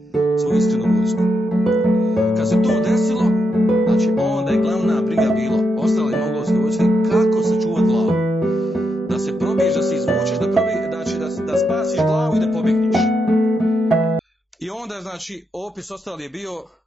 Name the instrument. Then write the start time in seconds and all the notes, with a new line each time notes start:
nylon-string guitar
0.14 D3 A4
0.50 F#3 A3
0.83 F#3 A3
1.17 F#3 A3
1.51 F#3 A3
1.66 B4
1.84 F#3 A3
2.16 A2 C#5
2.50 F#3 A3
2.68 D5
2.86 F#3 A3
3.19 F#3 A3
3.53 F#3 A3
3.69 B4
3.86 F#3 A3
4.17 C#3 C#5
4.49 G3 A3
4.82 G3 A3
5.17 G3 A3 E5
5.24 D5
5.30 E5
5.49 G3 A3
5.82 G3 A3
6.13 D3 D5
6.46 F#3 A3
6.79 F#3 A3
7.11 F#3 A3 A4
7.44 F#3 A3
7.76 F#3 A3
8.08 E3 B4
8.42 G3 B3
8.75 G3 B3
9.09 G3 B3
9.40 G3 B3
9.58 C#5
9.75 G3 B3
10.07 B2 D5
10.40 G3 B3
10.56 E5
10.73 G3 B3
11.06 G3 B3
11.37 G3 B3
11.53 C#5
11.69 G3 B3
11.98 D#3 D#5
12.31 A3 B3
12.63 A3 B3
12.94 A3 B3 F#5
13.27 A3 B3
13.60 A3 B3
13.91 E3 E5